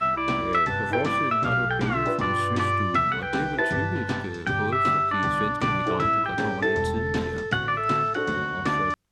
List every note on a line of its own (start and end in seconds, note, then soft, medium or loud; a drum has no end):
0.00 0.51 C2 medium
0.00 0.12 C3 medium
0.00 0.12 G3 medium
0.00 0.12 B3 medium
0.00 0.13 E4 medium
0.00 0.13 G4 medium
0.00 0.15 G4 medium
0.00 0.17 E5 medium
0.16 0.51 E4 medium
0.16 0.55 D5 medium
0.28 0.40 C3 medium
0.28 0.40 G3 medium
0.28 0.40 B3 medium
0.28 0.40 E4 medium
0.28 0.40 G4 medium
0.28 snare medium
0.28 hi-hat pedal medium
0.28 ride medium
0.53 0.66 G4 medium
0.53 0.66 E5 medium
0.53 ride soft
0.66 1.27 G1 medium
0.66 0.89 C3 medium
0.66 0.89 G3 medium
0.66 0.89 B3 medium
0.66 0.89 E4 medium
0.66 0.89 G4 medium
0.66 0.94 B4 medium
0.66 0.92 A5 loud
0.66 kick soft
0.66 ride medium
0.90 1.02 C4 medium
0.90 1.03 E4 medium
0.90 1.03 G4 medium
0.90 1.05 A4 medium
0.90 1.03 B4 medium
0.90 1.06 G5 medium
1.04 1.16 C3 medium
1.04 1.16 G3 medium
1.04 1.17 B3 medium
1.04 1.17 E4 medium
1.04 1.31 E4 medium
1.04 1.17 G4 medium
1.04 1.28 D5 medium
1.04 snare medium
1.04 hi-hat pedal medium
1.04 ride medium
1.29 1.44 G4 medium
1.29 1.43 E5 medium
1.42 2.03 B1 medium
1.42 1.65 B2 medium
1.42 1.65 F3 medium
1.42 1.65 B3 soft
1.42 1.65 D4 medium
1.42 1.65 G4 medium
1.42 1.70 G4 medium
1.42 1.65 B4 medium
1.42 1.69 F5 medium
1.42 kick soft
1.42 ride medium
1.68 1.80 A4 medium
1.68 1.81 G5 medium
1.81 1.92 B2 medium
1.81 1.92 F3 medium
1.81 1.93 B3 medium
1.81 1.93 D4 medium
1.81 2.16 F4 medium
1.81 1.93 G4 medium
1.81 1.93 B4 medium
1.81 2.17 E5 medium
1.81 snare medium
1.81 hi-hat pedal medium
1.81 ride medium
2.05 2.54 D4 medium
2.05 2.54 F4 medium
2.05 2.54 G4 medium
2.05 2.55 B4 medium
2.05 ride soft
2.18 2.79 G2 medium
2.18 2.41 B2 medium
2.18 2.41 F3 soft
2.18 2.41 B3 medium
2.18 2.41 D4 medium
2.18 2.54 F4 medium
2.18 2.41 G4 medium
2.18 2.41 B4 medium
2.18 2.58 D5 medium
2.18 kick soft
2.18 ride medium
2.56 2.68 B2 medium
2.56 2.68 F3 medium
2.56 2.68 B3 medium
2.56 2.69 D4 medium
2.56 2.92 F4 medium
2.56 2.69 G4 medium
2.56 2.69 B4 medium
2.56 2.94 D5 medium
2.56 snare medium
2.56 hi-hat pedal medium
2.56 ride medium
2.94 3.55 C2 medium
2.94 3.16 C3 medium
2.94 3.17 G3 medium
2.94 3.17 B3 medium
2.94 3.17 E4 medium
2.94 3.17 G4 medium
2.94 3.11 G4 medium
2.94 3.11 E5 medium
2.94 kick soft
2.94 ride medium
3.12 3.22 A4 medium
3.12 3.20 F#5 medium
3.20 3.58 B4 medium
3.20 3.58 G5 medium
3.33 3.45 C3 medium
3.33 3.45 G3 medium
3.33 3.45 B3 medium
3.33 3.45 E4 medium
3.33 3.45 G4 medium
3.33 snare medium
3.33 hi-hat pedal medium
3.33 ride medium
3.57 3.69 C4 medium
3.57 3.70 E4 medium
3.57 3.69 G4 medium
3.57 4.31 B4 medium
3.57 3.70 B4 medium
3.57 4.43 A5 loud
3.71 4.32 G1 medium
3.71 3.93 C3 medium
3.71 3.94 G3 medium
3.71 3.94 B3 medium
3.71 3.94 E4 medium
3.71 3.94 G4 medium
3.71 kick soft
3.71 ride medium
3.96 snare soft
4.08 4.20 C3 medium
4.08 4.21 G3 medium
4.08 4.21 B3 medium
4.08 4.21 E4 medium
4.08 4.21 G4 medium
4.08 snare medium
4.08 hi-hat pedal medium
4.08 ride medium
4.34 ride soft
4.46 5.08 G1 medium
4.46 4.70 D3 medium
4.46 4.70 G3 soft
4.46 4.70 B3 medium
4.46 4.70 D4 medium
4.46 4.71 G4 medium
4.46 4.70 G4 medium
4.46 4.72 G5 medium
4.46 kick soft
4.46 ride medium
4.72 5.08 G4 medium
4.72 5.11 E5 medium
4.85 4.97 D3 medium
4.85 4.97 G3 medium
4.85 4.97 B3 medium
4.85 4.98 D4 medium
4.85 4.98 G4 medium
4.85 snare medium
4.85 hi-hat pedal medium
4.85 ride medium
5.11 5.58 D4 medium
5.11 5.60 D5 medium
5.23 5.55 C2 medium
5.23 5.46 D3 soft
5.23 5.46 G3 medium
5.23 5.46 B3 medium
5.23 5.46 D4 medium
5.23 5.46 G4 medium
5.23 kick soft
5.23 ride medium
5.61 5.93 B1 medium
5.61 5.73 D3 medium
5.61 5.73 G3 medium
5.61 5.73 B3 medium
5.61 5.74 D4 medium
5.61 5.97 D4 medium
5.61 5.74 G4 medium
5.61 6.01 D5 medium
5.61 snare medium
5.61 hi-hat pedal medium
5.61 ride medium
5.85 5.98 C4 medium
5.85 5.98 E4 medium
5.85 5.98 G4 medium
5.85 5.98 A4 medium
5.85 ride soft
5.99 6.60 A1 medium
5.99 6.21 E3 medium
5.99 6.22 G3 medium
5.99 6.22 C4 medium
5.99 6.22 E4 medium
5.99 6.23 E4 medium
5.99 6.22 A4 medium
5.99 6.25 E5 medium
5.99 kick soft
5.99 ride medium
6.24 6.60 G4 medium
6.24 6.62 G5 medium
6.37 6.49 E3 medium
6.37 6.50 G3 medium
6.37 6.50 C4 medium
6.37 6.59 C#4 medium
6.37 6.50 E4 medium
6.37 6.60 F4 soft
6.37 6.60 G#4 medium
6.37 6.50 A4 medium
6.37 6.60 A#4 medium
6.37 snare medium
6.37 hi-hat pedal medium
6.37 ride medium
6.61 6.95 C4 medium
6.61 6.95 E4 medium
6.61 6.95 G4 medium
6.61 7.47 A4 medium
6.61 6.96 A4 medium
6.61 7.48 A5 medium
6.61 ride soft
6.75 7.36 E1 medium
6.75 6.98 E3 medium
6.75 6.98 G3 soft
6.75 6.98 C4 medium
6.75 6.98 E4 medium
6.75 6.98 A4 medium
6.75 kick soft
6.75 ride medium
7.14 7.26 E3 medium
7.14 7.26 G3 medium
7.14 7.26 C4 medium
7.14 7.26 E4 medium
7.14 7.26 A4 medium
7.14 snare medium
7.14 hi-hat pedal medium
7.14 ride medium
7.38 ride soft
7.51 8.12 A1 medium
7.51 7.74 D3 medium
7.51 7.74 A3 medium
7.51 7.74 C4 medium
7.51 7.66 F#4 medium
7.51 7.74 F#4 medium
7.51 7.75 A4 medium
7.51 7.68 F#5 medium
7.51 kick soft
7.51 ride medium
7.68 7.76 F#4 soft
7.68 7.77 D5 medium
7.77 8.12 A4 medium
7.77 8.15 E5 medium
7.89 8.01 D3 medium
7.89 8.02 A3 medium
7.89 8.02 C4 medium
7.89 8.02 F#4 medium
7.89 8.02 A4 medium
7.89 snare medium
7.89 hi-hat pedal medium
7.89 ride medium
8.14 8.26 C4 medium
8.14 8.27 D4 medium
8.14 8.63 F#4 medium
8.14 8.27 F#4 medium
8.14 8.27 A4 medium
8.14 8.68 F#5 medium
8.14 ride soft
8.27 8.88 D2 medium
8.27 8.50 D3 medium
8.27 8.50 A3 medium
8.27 8.50 C4 medium
8.27 8.50 F#4 medium
8.27 8.50 A4 medium
8.27 kick soft
8.27 ride medium
8.65 8.77 D3 medium
8.65 8.77 A3 medium
8.65 8.78 C4 medium
8.65 8.94 D4 medium
8.65 8.78 F#4 medium
8.65 8.78 A4 medium
8.65 8.94 D5 medium
8.65 snare medium
8.65 hi-hat pedal medium
8.65 ride medium
8.90 ride soft